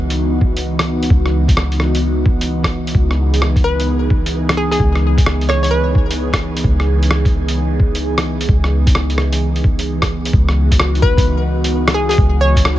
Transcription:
Already playing: C#2 E3 B3 D#4 F#4
0.10 closed hi-hat
0.41 kick
0.57 closed hi-hat
0.79 cross-stick, closed hi-hat
1.03 closed hi-hat
1.10 C#2, kick
1.26 cross-stick
1.48 kick, closed hi-hat
1.57 cross-stick
1.72 closed hi-hat
1.80 cross-stick
1.95 closed hi-hat
2.26 kick
2.41 closed hi-hat
2.63 kick, cross-stick, closed hi-hat
2.87 closed hi-hat
2.95 C#2 G#4, kick
3.11 cross-stick
3.34 closed hi-hat
3.42 cross-stick
3.56 kick, closed hi-hat
3.64 B4
3.80 closed hi-hat
4.10 kick
4.26 closed hi-hat
4.49 cross-stick, closed hi-hat
4.57 G#4
4.72 G#4, closed hi-hat
4.80 C#2, kick
4.96 cross-stick
5.18 kick, closed hi-hat
5.26 cross-stick
5.41 closed hi-hat
5.49 C#5, cross-stick
5.63 C#5, closed hi-hat
5.71 B4
5.95 kick
6.11 closed hi-hat
6.33 kick, cross-stick, closed hi-hat
6.57 closed hi-hat
6.64 C#2, kick
6.80 cross-stick
7.03 closed hi-hat
7.11 cross-stick
7.25 kick, closed hi-hat
7.48 closed hi-hat
7.80 kick
7.95 closed hi-hat
8.18 cross-stick, closed hi-hat
8.41 closed hi-hat
8.49 C#2, kick
8.64 cross-stick
8.87 kick, closed hi-hat
8.95 cross-stick
9.10 closed hi-hat
9.18 cross-stick
9.32 closed hi-hat
9.56 closed hi-hat
9.64 kick
9.79 closed hi-hat
10.02 kick, cross-stick, closed hi-hat
10.25 closed hi-hat
10.33 C#2 E3 B3 D#4 F#4, kick
10.49 cross-stick
10.71 kick, closed hi-hat
10.79 cross-stick
10.95 closed hi-hat
11.02 B4, kick
11.17 kick, closed hi-hat
11.64 closed hi-hat
11.88 cross-stick, closed hi-hat
11.94 G#4
12.09 G#4, closed hi-hat
12.18 C#2, kick
12.41 C#5
12.56 kick, closed hi-hat
12.65 cross-stick

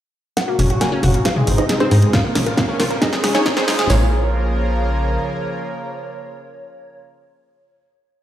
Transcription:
0.37 A#2 C#3 F#3 C#4 F#4 A#4 C#5 F#5, snare, closed hi-hat, riser
0.48 A#3 F#4
0.59 F#1 C#4 F#4, open hi-hat, mid tom
0.70 F#4, closed hi-hat
0.81 A#3 G#4 A#4 C#5 G#5, snare, closed hi-hat
0.92 C#4 F#4
1.03 F#1 F#4, open hi-hat, mid tom
1.14 A#3 F#4, closed hi-hat
1.25 G#2 C3 D#3 C4 D#4 F4 G#4 C5 F5, snare, closed hi-hat
1.36 G#3 G#4, mid tom
1.47 G#1 C4 G#4, open hi-hat
1.58 D#4 G#4 C5 D#5, closed hi-hat
1.69 G#3 G#4, snare, closed hi-hat
1.80 C4 D#4 G#4 C5, closed hi-hat
1.91 G#2 D#4 G#4, open hi-hat
2.02 G#3 G#4, closed hi-hat
2.13 A#2 C#3 F3 C#4 F4 A#4 C#5 F5, kick, snare, closed hi-hat
2.24 A#3 A#4
2.35 A#1 C#4 A#4, snare, open hi-hat, mid tom
2.46 F4 A#4, closed hi-hat
2.57 A#3 F4 A#4 C#5 F5, kick, snare, closed hi-hat
2.68 C#4 A#4
2.80 A#1 F4 A#4, snare, open hi-hat, mid tom
2.90 A#3 A#4, closed hi-hat
3.01 G#2 D#3 D#4 G#4 D#5, kick, snare, closed hi-hat
3.13 G#3 G#4, snare
3.24 C#2 C#4 G#4, snare, open hi-hat
3.35 C#4 D#4 G#4 C#5, snare, closed hi-hat
3.46 G#3 G#4, kick, snare, closed hi-hat
3.57 C4 C#4 D#4 G#4 C5, snare, closed hi-hat
3.68 G#1 D#4 G#4, snare, open hi-hat
3.79 G#3 G#4, snare, closed hi-hat, mid tom
3.90 A#1 C#3 F3 A#3 F4 A#4 C#5, snare, open hi-hat

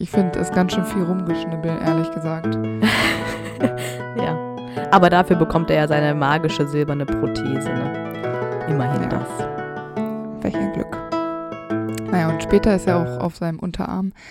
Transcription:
0.14 D3
0.33 F#4
0.52 D4
0.72 A3
0.91 E4
1.29 E3
1.68 E4
1.87 E4
2.25 C#5
2.44 A2
2.64 C#5
2.83 A4
3.02 E3
3.21 B4
3.60 B2
4.00 B4
4.19 B3 B4
4.57 G#5
4.77 D3
4.96 F#4
5.14 D4
5.33 A3
5.53 E4
5.92 E3
6.31 E4
6.49 E4
6.88 C#5
7.08 A2
7.26 E5
7.37 F#5
7.46 G#5
7.55 E5
7.65 E3 F#5
7.76 G#5
7.85 F#5
7.94 E5
8.05 D5
8.14 E5
8.23 B2 C#5
8.34 B4
8.42 A4
8.52 G#4
8.61 F#4
8.71 G#4
8.81 B3 F#4
8.91 E4
9.00 F#4
9.10 E4
9.20 D4
9.30 E4
9.39 D3
9.58 F#4
9.76 D4
9.96 A3
10.54 E3
10.93 E4
11.12 E4
11.52 C#5
11.70 A2
11.89 C#5
12.08 A4
12.29 E3
12.49 B4
12.87 B2

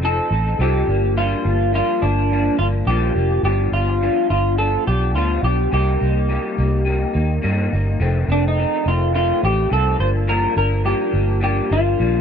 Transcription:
Already playing: F1
0.02 F3 C4 D#4 A4
0.31 A1 C4 D#4 A4
0.59 C2 F3 C4 D#4 G4 A4
0.87 G1 F3 A#3 D4
1.17 G2 F3 A#3 D4 F4
1.45 G1 F3 A#3 D4
1.73 G2 F3 A#3 D4 F4
2.02 G1 F3 A#3 D4
2.31 G2 F3 A#3 D4
2.59 G1 F3 A#3 D4 F4
2.86 A#1 G2 F3 A#3 D4 G4
3.15 F1 F3 A#3 D4
3.43 G1 G2 F3 B3 D4 G4
3.72 G1 F3 B3 D4 F4
4.01 G2 F3 B3 D4
4.29 G1 F3 B3 D4 F4
4.57 G2 F3 B3 D4 A4
4.87 B1 F3 B3 D4 G4
5.15 D2 G2 F3 B3 D4 F4
5.43 B1 F3 B3 D4 G4
5.72 C2 C3 G3 A#3 D#4 G4
6.00 C2 G3 A#3 D#4
6.29 C3 G3 A#3 D#4
6.57 C2 G3 A#3 D#4
6.85 C3 G3 A#3 D#4
7.13 D#2 G3 A#3 D#4
7.42 G2 C3 G3 A#3 D#4
7.72 G1 G3 A#3 D#4
8.00 F1 F2 D#3 A3 C4
8.28 F1 D#3 A3 C4 D4
8.48 D#4
8.58 F2 D#3 A3 C4
8.86 F1 D#3 A3 C4 F4
9.13 F2 D#3 A3 C4 F4
9.42 A1 D#3 A3 C4 G4
9.70 C2 F2 D#3 A3 C4 A4
9.98 G1 F3 A#3 D4 C5
10.27 G2 F3 A#3 D4 A#4
10.56 G1 F3 A#3 D4 A#4
10.84 G2 F3 A#3 D4 G4
11.13 G1 F3 A#3 D4
11.40 G2 F3 A#3 D4 G4
11.70 G1 F3 A#3 D4 F4
11.99 A#1 G2 F3 A#3 D4

